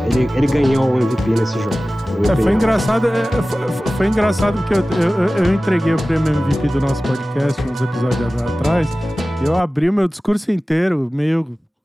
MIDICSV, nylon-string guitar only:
0, 0, Header, 1, 3, 480
1, 0, Start_track
1, 0, Key_signature, 3, "major"
1, 0, Tempo, 355661
1, 144, Time_signature, 12, 3, 24, 8
1, 12955, End_track
2, 0, Start_track
2, 0, Title_t, "Nylon-string guitar"
2, 0, Program_c, 0, 24
2, 160, Note_on_c, 0, 52, 77
2, 185, Note_on_c, 0, 57, 87
2, 188, Note_on_c, 0, 61, 78
2, 297, Note_off_c, 0, 52, 0
2, 309, Note_off_c, 0, 57, 0
2, 311, Note_off_c, 0, 61, 0
2, 626, Note_on_c, 0, 52, 75
2, 639, Note_on_c, 0, 57, 65
2, 656, Note_on_c, 0, 61, 77
2, 770, Note_off_c, 0, 52, 0
2, 777, Note_off_c, 0, 57, 0
2, 785, Note_off_c, 0, 61, 0
2, 1358, Note_on_c, 0, 52, 62
2, 1381, Note_on_c, 0, 57, 69
2, 1385, Note_on_c, 0, 61, 66
2, 1497, Note_off_c, 0, 52, 0
2, 1508, Note_off_c, 0, 57, 0
2, 1511, Note_off_c, 0, 61, 0
2, 2079, Note_on_c, 0, 52, 60
2, 2099, Note_on_c, 0, 57, 76
2, 2218, Note_off_c, 0, 52, 0
2, 2228, Note_off_c, 0, 57, 0
2, 2782, Note_on_c, 0, 52, 64
2, 2796, Note_on_c, 0, 57, 67
2, 2816, Note_on_c, 0, 61, 75
2, 2931, Note_off_c, 0, 52, 0
2, 2938, Note_off_c, 0, 57, 0
2, 2948, Note_off_c, 0, 61, 0
2, 3028, Note_on_c, 0, 54, 73
2, 3050, Note_on_c, 0, 59, 83
2, 3060, Note_on_c, 0, 62, 75
2, 3174, Note_off_c, 0, 54, 0
2, 3185, Note_off_c, 0, 59, 0
2, 3190, Note_off_c, 0, 62, 0
2, 3480, Note_on_c, 0, 54, 67
2, 3506, Note_on_c, 0, 59, 68
2, 3514, Note_on_c, 0, 62, 73
2, 3640, Note_off_c, 0, 54, 0
2, 3653, Note_off_c, 0, 59, 0
2, 3657, Note_off_c, 0, 62, 0
2, 4213, Note_on_c, 0, 54, 67
2, 4237, Note_on_c, 0, 59, 64
2, 4258, Note_on_c, 0, 62, 73
2, 4367, Note_off_c, 0, 54, 0
2, 4379, Note_off_c, 0, 59, 0
2, 4390, Note_off_c, 0, 62, 0
2, 4953, Note_on_c, 0, 54, 67
2, 4964, Note_on_c, 0, 59, 72
2, 4987, Note_on_c, 0, 62, 68
2, 5098, Note_off_c, 0, 54, 0
2, 5103, Note_off_c, 0, 59, 0
2, 5115, Note_off_c, 0, 62, 0
2, 5665, Note_on_c, 0, 54, 74
2, 5691, Note_on_c, 0, 59, 70
2, 5695, Note_on_c, 0, 62, 80
2, 5814, Note_off_c, 0, 54, 0
2, 5827, Note_off_c, 0, 59, 0
2, 5829, Note_off_c, 0, 62, 0
2, 5899, Note_on_c, 0, 52, 80
2, 5910, Note_on_c, 0, 57, 87
2, 6051, Note_off_c, 0, 52, 0
2, 6057, Note_off_c, 0, 57, 0
2, 6371, Note_on_c, 0, 52, 64
2, 6387, Note_on_c, 0, 57, 72
2, 6411, Note_on_c, 0, 61, 76
2, 6527, Note_off_c, 0, 52, 0
2, 6535, Note_off_c, 0, 57, 0
2, 6547, Note_off_c, 0, 61, 0
2, 7111, Note_on_c, 0, 52, 63
2, 7132, Note_on_c, 0, 57, 66
2, 7150, Note_on_c, 0, 61, 69
2, 7257, Note_off_c, 0, 52, 0
2, 7268, Note_off_c, 0, 57, 0
2, 7276, Note_off_c, 0, 61, 0
2, 7851, Note_on_c, 0, 52, 69
2, 7872, Note_on_c, 0, 57, 73
2, 7890, Note_on_c, 0, 61, 69
2, 7987, Note_off_c, 0, 52, 0
2, 7997, Note_off_c, 0, 57, 0
2, 8006, Note_off_c, 0, 61, 0
2, 8553, Note_on_c, 0, 52, 75
2, 8569, Note_on_c, 0, 57, 77
2, 8587, Note_on_c, 0, 61, 76
2, 8697, Note_off_c, 0, 52, 0
2, 8706, Note_off_c, 0, 57, 0
2, 8714, Note_off_c, 0, 61, 0
2, 8800, Note_on_c, 0, 54, 78
2, 8811, Note_on_c, 0, 59, 79
2, 8823, Note_on_c, 0, 62, 83
2, 8941, Note_off_c, 0, 54, 0
2, 8946, Note_off_c, 0, 59, 0
2, 8953, Note_off_c, 0, 62, 0
2, 9278, Note_on_c, 0, 54, 72
2, 9301, Note_on_c, 0, 59, 68
2, 9314, Note_on_c, 0, 62, 74
2, 9420, Note_off_c, 0, 54, 0
2, 9431, Note_off_c, 0, 59, 0
2, 9438, Note_off_c, 0, 62, 0
2, 9990, Note_on_c, 0, 54, 56
2, 10001, Note_on_c, 0, 59, 71
2, 10032, Note_on_c, 0, 62, 73
2, 10135, Note_off_c, 0, 54, 0
2, 10140, Note_off_c, 0, 59, 0
2, 10156, Note_off_c, 0, 62, 0
2, 10708, Note_on_c, 0, 54, 63
2, 10732, Note_on_c, 0, 59, 62
2, 10743, Note_on_c, 0, 62, 70
2, 10853, Note_off_c, 0, 54, 0
2, 10865, Note_off_c, 0, 59, 0
2, 10871, Note_off_c, 0, 62, 0
2, 11409, Note_on_c, 0, 54, 70
2, 11431, Note_on_c, 0, 59, 70
2, 11445, Note_on_c, 0, 62, 67
2, 11563, Note_off_c, 0, 54, 0
2, 11574, Note_off_c, 0, 59, 0
2, 11581, Note_off_c, 0, 62, 0
2, 11655, Note_on_c, 0, 52, 61
2, 11669, Note_on_c, 0, 57, 76
2, 11678, Note_on_c, 0, 61, 77
2, 11806, Note_off_c, 0, 52, 0
2, 11813, Note_off_c, 0, 57, 0
2, 11818, Note_off_c, 0, 61, 0
2, 12148, Note_on_c, 0, 52, 56
2, 12166, Note_on_c, 0, 57, 60
2, 12181, Note_on_c, 0, 61, 66
2, 12292, Note_off_c, 0, 52, 0
2, 12301, Note_off_c, 0, 57, 0
2, 12309, Note_off_c, 0, 61, 0
2, 12867, Note_on_c, 0, 52, 51
2, 12889, Note_on_c, 0, 57, 49
2, 12900, Note_on_c, 0, 61, 53
2, 12955, Note_off_c, 0, 52, 0
2, 12955, Note_off_c, 0, 57, 0
2, 12955, Note_off_c, 0, 61, 0
2, 12955, End_track
3, 0, Start_track
3, 0, Title_t, "Muted nylon-string guitar strokes"
3, 2112, Note_on_c, 9, 29, 62
3, 2247, Note_off_c, 9, 29, 0
3, 5929, Note_on_c, 9, 29, 84
3, 6064, Note_off_c, 9, 29, 0
3, 12955, End_track
0, 0, End_of_file